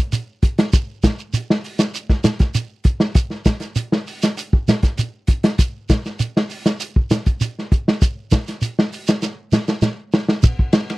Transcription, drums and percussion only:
0.12 closed hi-hat, shekere
0.43 kick, closed hi-hat, shekere
0.58 snare, closed hi-hat
0.73 kick, closed hi-hat, shekere
1.03 kick, snare, closed hi-hat, shekere
1.19 shekere
1.34 closed hi-hat, shekere
1.50 snare
1.64 open hi-hat, shekere
1.79 snare, closed hi-hat, shekere
1.94 closed hi-hat, shekere
2.09 kick, snare
2.24 snare, closed hi-hat, shekere
2.39 kick, snare, closed hi-hat, shekere
2.54 closed hi-hat, shekere
2.84 kick, closed hi-hat, shekere
3.00 snare
3.15 kick, closed hi-hat, shekere
3.30 snare
3.45 kick, snare, closed hi-hat, shekere
3.60 snare, closed hi-hat, shekere
3.76 closed hi-hat, shekere
3.92 snare
4.07 open hi-hat, shekere
4.22 snare, closed hi-hat, shekere
4.37 closed hi-hat, shekere
4.53 kick
4.68 snare, closed hi-hat, shekere
4.82 kick, snare, closed hi-hat, shekere
4.98 closed hi-hat, shekere
5.27 kick, closed hi-hat, shekere
5.43 snare, closed hi-hat
5.58 kick, closed hi-hat, shekere
5.89 kick, snare, closed hi-hat, shekere
6.05 snare, shekere
6.19 closed hi-hat, shekere
6.37 snare
6.50 open hi-hat, shekere
6.65 snare, closed hi-hat, shekere
6.80 closed hi-hat, shekere
6.96 kick
7.11 snare, closed hi-hat, shekere
7.26 kick, closed hi-hat, shekere
7.41 closed hi-hat, shekere
7.59 snare
7.72 kick, closed hi-hat, shekere
7.88 snare
8.02 kick, closed hi-hat, shekere
8.32 kick, snare, closed hi-hat, shekere
8.47 snare, closed hi-hat, shekere
8.62 closed hi-hat, shekere
8.79 snare
8.93 open hi-hat, shekere
9.08 snare, closed hi-hat, shekere
9.22 snare, shekere
9.52 snare, shekere
9.68 snare, shekere
9.82 snare, shekere
10.13 snare, shekere
10.29 snare
10.43 kick, ride bell, shekere
10.59 kick
10.73 snare, ride bell, shekere
10.90 snare, ride bell

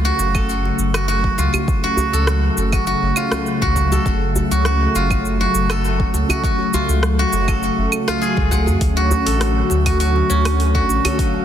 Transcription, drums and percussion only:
0.19 djembe slap, cabasa
0.35 kick, cabasa, claves
0.49 cabasa
0.65 djembe slap
0.79 cabasa
0.94 cross-stick, cabasa, claves
1.09 cabasa
1.24 kick
1.38 djembe slap, cabasa
1.54 djembe tone, djembe bass, cabasa, claves
1.68 kick, cabasa
1.84 djembe tone
1.97 djembe bass, cabasa
2.14 cabasa
2.27 cross-stick, cabasa
2.57 djembe slap, cabasa
2.72 kick, cabasa, claves
2.87 cabasa
3.16 djembe slap, cabasa, claves
3.32 cross-stick, djembe tone, cabasa
3.46 cabasa
3.62 kick, djembe slap
3.76 kick, djembe slap, cabasa
3.92 djembe tone, djembe bass, cabasa
4.06 kick, cabasa
4.36 djembe bass, cabasa
4.51 cabasa
4.65 cross-stick, cabasa
4.95 djembe slap, cabasa
5.11 kick, cabasa, claves
5.25 cabasa
5.41 djembe slap
5.55 cabasa
5.70 cross-stick, cabasa, claves
5.85 cabasa
6.00 kick
6.14 djembe slap, cabasa
6.29 djembe tone, djembe bass, cabasa, claves
6.44 kick, cabasa
6.59 djembe tone
6.74 djembe bass, cabasa
6.89 cabasa
7.03 cross-stick, cabasa
7.33 djembe slap, cabasa
7.48 kick, cabasa, claves
7.63 cabasa
7.92 djembe slap, cabasa, claves
8.08 cross-stick, djembe tone, cabasa
8.22 cabasa
8.37 kick, djembe slap
8.51 kick, djembe slap, cabasa
8.67 djembe tone, djembe bass, cabasa
8.81 kick, open hi-hat, cabasa
9.11 djembe bass, cabasa
9.27 open hi-hat, cabasa
9.41 cross-stick, open hi-hat, cabasa
9.70 djembe slap, cabasa
9.86 kick, open hi-hat, cabasa, claves
10.00 open hi-hat, cabasa
10.16 djembe slap
10.30 cabasa
10.45 cross-stick, open hi-hat, cabasa, claves
10.60 open hi-hat, cabasa
10.75 kick
10.89 djembe slap, cabasa
11.05 open hi-hat, djembe tone, djembe bass, cabasa, claves
11.19 kick, open hi-hat, cabasa
11.34 djembe tone

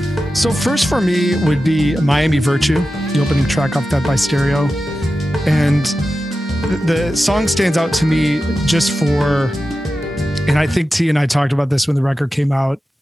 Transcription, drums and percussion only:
0.03 open hi-hat, shaker
0.17 kick, cross-stick, open hi-hat, shaker
0.36 udu, shaker
0.50 open hi-hat, low conga, shaker
0.68 open hi-hat, shaker
0.82 kick, open hi-hat, shaker
1.00 shaker
1.14 open hi-hat, shaker
1.32 open hi-hat, low conga, udu, shaker
1.46 kick, cross-stick, open hi-hat, shaker
1.65 shaker
1.79 open hi-hat, low conga, shaker
1.96 open hi-hat, shaker
2.11 kick, open hi-hat, shaker
2.30 shaker
2.43 open hi-hat, shaker
2.61 open hi-hat, shaker
2.75 kick, cross-stick, open hi-hat, shaker
2.94 low conga, shaker
3.08 open hi-hat, shaker
3.26 open hi-hat, udu, shaker
3.40 kick, open hi-hat, shaker
3.59 shaker
3.73 open hi-hat, shaker
3.90 open hi-hat, udu, shaker
4.04 kick, cross-stick, open hi-hat, shaker
4.24 shaker
4.38 open hi-hat, shaker
4.56 open hi-hat, shaker
4.69 kick, open hi-hat, shaker
4.88 low conga
5.01 open hi-hat, udu, shaker
5.20 open hi-hat, shaker
5.34 kick, cross-stick, open hi-hat, shaker
5.53 udu, shaker
5.67 open hi-hat, low conga, shaker
5.84 open hi-hat, shaker
5.98 kick, open hi-hat, shaker
6.18 shaker
6.31 open hi-hat, shaker
6.49 open hi-hat, udu, low conga, shaker
6.63 kick, cross-stick, open hi-hat, shaker
6.82 shaker
6.96 open hi-hat, low conga, shaker
7.14 open hi-hat, shaker
7.27 kick, open hi-hat, shaker
7.47 shaker
7.60 open hi-hat, shaker
7.78 open hi-hat, shaker
7.92 kick, cross-stick, open hi-hat, shaker
8.10 low conga, shaker
8.24 open hi-hat, shaker
8.42 open hi-hat, udu, shaker
8.56 kick, open hi-hat, shaker
8.75 shaker
8.89 open hi-hat, shaker
9.06 open hi-hat, udu, shaker
9.21 kick, cross-stick, open hi-hat, shaker
9.39 shaker
9.53 open hi-hat, shaker
9.71 open hi-hat, shaker
9.85 kick, open hi-hat, shaker
10.03 low conga
10.17 open hi-hat, udu, shaker
10.35 open hi-hat, shaker
10.50 kick, cross-stick, open hi-hat, shaker
10.67 udu, shaker

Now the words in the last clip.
So first for me would be Miami Virtue, the opening track off Death by Stereo. And the song stands out to me just for and I think T and I talked about this when the record came out.